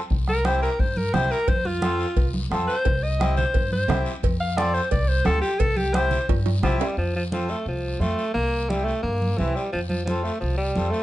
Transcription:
0.10 upright bass C2, bombo low, high conga, long guiro
0.28 alto saxophone A#4, bombo rim, high conga
0.45 accordion C4 E4 G4, alto saxophone C5, bombo rim, high conga, short guiro
0.63 alto saxophone A#4, short guiro
0.79 upright bass G2, alto saxophone C5, bombo low, high conga, long guiro
0.97 alto saxophone A#4, high conga
1.13 upright bass C2, accordion C4 E4 G4, alto saxophone C5, bombo rim, high conga, low conga, short guiro
1.31 alto saxophone A#4, short guiro
1.48 upright bass F2, alto saxophone C5, bombo low, cowbell, high conga, long guiro
1.65 alto saxophone F4, high conga
1.81 accordion C4 F4 A4, bombo rim, high conga, short guiro
2.00 short guiro
2.16 upright bass C2, bombo low, cowbell, high conga, long guiro
2.34 high conga
2.51 upright bass F2, accordion C4 F4 A4, bombo rim, high conga, short guiro
2.67 alto saxophone C5, short guiro
2.85 upright bass C2, bombo low, cowbell, high conga, long guiro
3.03 alto saxophone D#5
3.19 accordion C4 E4 G4, bombo rim, high conga, short guiro
3.37 alto saxophone C5, low conga, short guiro
3.54 upright bass G2, bombo low, cowbell, high conga, long guiro
3.72 alto saxophone C5, high conga
3.88 upright bass C2, accordion C4 E4 G4, bombo rim, high conga, low conga, low timbale, short guiro
4.06 short guiro
4.23 upright bass F2, bombo low, cowbell, high conga, long guiro
4.40 alto saxophone F5
4.57 accordion C4 F4 A4, alto saxophone D5, bombo rim, high conga, short guiro
4.74 alto saxophone C5, short guiro
4.91 upright bass C2, alto saxophone D5, bombo low, cowbell, high conga, long guiro
5.08 alto saxophone C5
5.25 upright bass D2, accordion C4 F4 G4, alto saxophone A4, bombo rim, high conga, low timbale, short guiro
5.42 alto saxophone G4, short guiro
5.59 upright bass C2, alto saxophone A4, bombo low, cowbell, high conga, long guiro
5.76 alto saxophone G4, high conga
5.94 accordion C4 E4 G4, alto saxophone C5, bombo rim, high conga, short guiro
6.11 low conga, short guiro
6.29 upright bass G2, bombo low, cowbell, high conga, high timbale, long guiro
6.46 high conga, high timbale
6.63 upright bass C2, alto saxophone F3, accordion C4 E4 G4, bombo low, bombo rim, high conga, low conga, short guiro
6.80 alto saxophone G3, low timbale, short guiro
6.97 upright bass F2, alto saxophone F3, high conga, long guiro
7.16 alto saxophone F3
7.32 alto saxophone F3, accordion C4 F4 A4, high conga, short guiro
7.48 alto saxophone A3, short guiro
7.66 upright bass C2, alto saxophone F3, high conga, long guiro
7.99 upright bass F2, alto saxophone A3, accordion C4 F4 A4, high conga, short guiro
8.18 short guiro
8.34 upright bass C2, alto saxophone A#3, high conga, long guiro
8.68 alto saxophone G3, accordion C4 E4 G4, high conga, short guiro
8.84 alto saxophone A3, short guiro
9.03 upright bass G2, alto saxophone A#3, high conga, long guiro
9.22 high conga
9.38 upright bass C2, alto saxophone E3, accordion C4 E4 G4, high conga, short guiro
9.56 alto saxophone G3, short guiro
9.73 upright bass F2, alto saxophone F3, high conga, long guiro
9.89 alto saxophone F3, high conga
10.05 alto saxophone F3, accordion C4 F4 A4, high conga, short guiro
10.24 alto saxophone A3, short guiro
10.40 upright bass C2, alto saxophone F3, high conga, long guiro
10.57 alto saxophone G3
10.75 upright bass F2, accordion C4 F4 A4, high conga, short guiro
10.91 alto saxophone A3, short guiro

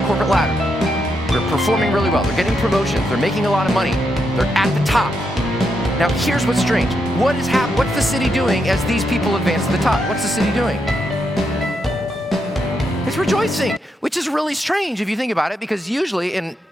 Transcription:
Already playing: overdriven electric guitar C3 G3 C4, lead electric guitar E5
0.08 picked electric bass C2, crash
0.32 picked electric bass D#2, overdriven electric guitar D#3 A#3 D#4, kick, crash
0.37 lead electric guitar G5
0.57 lead electric guitar E5, crash
0.81 picked electric bass D#2, snare, crash
0.86 lead electric guitar G5
1.04 picked electric bass D#2, overdriven electric guitar D#3 A#3 D#4, crash
1.29 picked electric bass F1, overdriven electric guitar F2 C3, lead electric guitar D6, kick, crash
1.33 overdriven electric guitar F3
1.52 picked electric bass F1, crash
1.58 lead electric guitar C6
1.69 lead electric guitar G5
1.75 picked electric bass F1, lead electric guitar F5, high tom
1.91 lead electric guitar D5
2.00 picked electric bass F1, overdriven electric guitar C3 F3, mid tom
2.04 overdriven electric guitar F2, lead electric guitar G5
2.11 floor tom
2.24 picked electric bass G1, overdriven electric guitar G2 D3 G3, kick, crash
2.48 picked electric bass C#2, overdriven electric guitar C#3 G#3 C#4, kick, crash
2.72 snare, crash
2.96 picked electric bass G1, overdriven electric guitar G2 D3 G3, kick, crash
3.21 crash
3.44 crash
3.68 picked electric bass A#1, overdriven electric guitar A#2 F3 A#3, snare, crash
3.91 picked electric bass C2, overdriven electric guitar C3 G3 C4, kick, crash
4.17 kick, crash
4.39 picked electric bass G2, overdriven electric guitar G3 D4 G4, kick, crash
4.64 picked electric bass G1, overdriven electric guitar G2 D3, snare, crash
4.87 picked electric bass G1, overdriven electric guitar G2 D3 G3, kick, crash
4.92 distorted electric guitar G3
5.13 crash
5.36 picked electric bass A#1, overdriven electric guitar A#2 F3 A#3, kick, crash
5.60 snare, crash
5.85 picked electric bass C2, overdriven electric guitar C3 G3 C4, kick, crash
6.09 picked electric bass F1, overdriven electric guitar F2 C3 F3, kick, crash
6.34 picked electric bass B1, overdriven electric guitar B2 F#3 B3, crash
6.57 snare, crash
6.81 picked electric bass F1, overdriven electric guitar F2 C3 F3, kick, crash
7.06 crash
7.29 crash
7.53 picked electric bass G1, overdriven electric guitar G2 D3 G3, snare, crash
7.77 picked electric bass A1, overdriven electric guitar A2 E3 A3, kick, crash
8.00 kick, crash
8.25 picked electric bass F2, overdriven electric guitar F3 C4 F4, kick, crash
8.48 picked electric bass F1, overdriven electric guitar F2 C3, snare, crash
8.73 picked electric bass D2, overdriven electric guitar D3 A3 D4, kick, crash
8.97 snare
9.21 picked electric bass F1, overdriven electric guitar F2 C3 F3, snare
9.45 snare
9.57 snare
9.68 picked electric bass D2, overdriven electric guitar D3 A3 D4, snare
9.81 snare
9.92 picked electric bass G1, overdriven electric guitar G2 D3 G3, lead electric guitar G5, kick, crash
10.16 open hi-hat
10.40 picked electric bass C#2, overdriven electric guitar C#3 G#3 C#4, snare, open hi-hat
10.64 open hi-hat
10.87 picked electric bass G1, overdriven electric guitar G2 D3 G3, lead electric guitar E5, kick, open hi-hat
11.10 lead electric guitar D5, open hi-hat
11.37 picked electric bass D2, overdriven electric guitar D3 A3 D4, snare, open hi-hat
11.61 lead electric guitar E5, open hi-hat
11.84 lead electric guitar D5, kick, open hi-hat
12.08 lead electric guitar D5, open hi-hat
12.31 snare, open hi-hat
12.55 picked electric bass G1, overdriven electric guitar G2 D3 G3, kick, open hi-hat
12.80 picked electric bass F1, overdriven electric guitar F2 C3 F3, kick, open hi-hat
13.04 picked electric bass G1, overdriven electric guitar G2 D3 G3, open hi-hat
13.28 snare, open hi-hat
13.53 open hi-hat
13.70 lead electric guitar E5

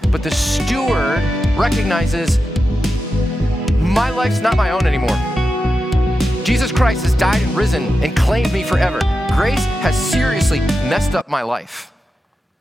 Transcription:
0.04 fm bass G1, string machine D3 G3 B3, kick
0.32 fm bass G1, clean electric guitar D4, kick
0.46 fm bass G1
0.60 fm bass G1, clean electric guitar F#4, snare
0.88 fm bass G1, clean electric guitar E4
1.16 fm bass G1, clean electric guitar D4
1.44 fm bass G1, kick
1.58 fm bass G1
1.72 fm bass G1, snare
2.00 fm bass F#1
2.28 fm bass G#1, string machine E3 G#3 B3, kick
2.56 fm bass G#1, kick
2.70 fm bass G#1
2.84 fm bass G#1, snare
3.12 fm bass G#1
3.40 fm bass G#1
3.68 fm bass G#1, kick
3.82 fm bass G#1
3.96 fm bass G#1, clean electric guitar E4, snare
4.24 fm bass G#2
4.52 fm bass B1, string machine D#3 F#3 B3, clean electric guitar F#4, kick
4.80 fm bass B1, kick
4.94 fm bass B1
5.08 fm bass B1, clean electric guitar G#4, snare
5.36 fm bass B1, clean electric guitar F#4
5.64 fm bass B1
5.92 fm bass B1, kick
6.06 fm bass B1
6.20 fm bass B1, snare
6.49 fm bass A#1
6.77 fm bass B1, kick
7.05 fm bass B1, kick
7.19 fm bass B1
7.33 fm bass B1, snare
7.61 fm bass B1
7.89 fm bass B1
8.17 fm bass B1, kick
8.31 fm bass B1
8.45 fm bass B1, clean electric guitar D#4, snare
8.73 fm bass B2, kick
9.01 fm bass G1, string machine D3 G3 B3, clean electric guitar G4, kick
9.29 fm bass G1, kick
9.43 fm bass G1
9.57 fm bass G1, clean electric guitar F#4, snare
9.85 fm bass G1
10.13 fm bass G1, clean electric guitar E4
10.41 fm bass G1, kick
10.55 fm bass G1
10.69 fm bass G1, clean electric guitar D4, snare
10.97 fm bass F#1

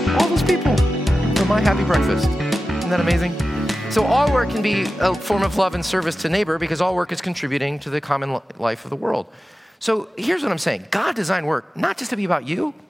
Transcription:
Already playing: string machine D3 G3 B3 E4 F#5, analog polysynth D4 F#4 G4 B4
0.07 slap bass E2, muted clean electric guitar stroke
0.20 muted clean electric guitar stroke, snare, clap, closed hi-hat
0.36 slap bass E1
0.49 clean electric guitar B3, closed hi-hat
0.65 slap bass G1, clean electric guitar A3
0.78 clean electric guitar B3, kick, closed hi-hat
0.94 muted clean electric guitar stroke
1.07 slap bass E1, kick, closed hi-hat
1.23 clean electric guitar A3
1.36 slap bass B1, muted clean electric guitar stroke, snare, clap, closed hi-hat
1.52 clean electric guitar G3
1.65 slap bass C#2, clean electric guitar B3, kick, closed hi-hat
1.94 slap bass D2, string machine A3 C#5, clean electric guitar C#4, analog polysynth E4 F#4 A4 C#5, kick, closed hi-hat
2.23 clean electric guitar B3, kick, closed hi-hat
2.40 slap bass D3, muted clean electric guitar stroke
2.52 muted clean electric guitar stroke, snare, clap, closed hi-hat
2.69 slap bass D2
2.82 clean electric guitar B3, closed hi-hat
2.98 slap bass F#2, clean electric guitar A3
3.10 clean electric guitar B3, kick, closed hi-hat
3.27 muted clean electric guitar stroke
3.40 slap bass D2, kick, closed hi-hat
3.56 clean electric guitar A3
3.69 slap bass A2, muted clean electric guitar stroke, snare, clap, closed hi-hat
3.85 clean electric guitar A3
3.98 slap bass A#1, clean electric guitar C#4, closed hi-hat
4.26 slap bass B1, string machine A3 B3 F#4, analog polysynth C#4 F#4 A4 C#5, clean electric guitar D4, kick, closed hi-hat
4.33 analog polysynth D4
4.56 clean electric guitar B3, closed hi-hat
4.73 slap bass B2, muted clean electric guitar stroke
4.85 muted clean electric guitar stroke, snare, clap, closed hi-hat
5.02 slap bass B1
5.14 clean electric guitar B3, closed hi-hat
5.30 slap bass D2, clean electric guitar A3
5.43 clean electric guitar B3, kick, closed hi-hat
5.60 muted clean electric guitar stroke
5.73 slap bass A1, kick, closed hi-hat
5.89 clean electric guitar A3
6.02 slap bass F#2, muted clean electric guitar stroke, snare, clap, closed hi-hat
6.18 clean electric guitar A3
6.31 slap bass A#1, clean electric guitar B3, kick, closed hi-hat
6.60 slap bass B1, string machine D4, clean electric guitar D4, kick, closed hi-hat
6.89 clean electric guitar B3, kick, closed hi-hat
7.06 slap bass B2, muted clean electric guitar stroke
7.18 muted clean electric guitar stroke, snare, clap, closed hi-hat
7.35 slap bass B1
7.47 clean electric guitar B3, open hi-hat
7.64 slap bass D2, clean electric guitar A3
7.76 clean electric guitar B3, kick, closed hi-hat
7.93 muted clean electric guitar stroke
8.05 slap bass B1, kick, closed hi-hat
8.22 clean electric guitar A3
8.35 analog polysynth A5 D6, muted clean electric guitar stroke, snare, clap, closed hi-hat
8.51 slap bass B2, clean electric guitar B3, analog polysynth F#5 B5
8.64 clean electric guitar A3, analog polysynth E5 A5, open hi-hat
8.80 slap bass A#1, analog polysynth C#5 F#5, kick

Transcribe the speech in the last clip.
All those people for my happy breakfast. Isn't that amazing? So, all work can be a form of love and service to neighbor because all work is contributing to the common life of the world. So, here's what I'm saying God designed work not just to be about you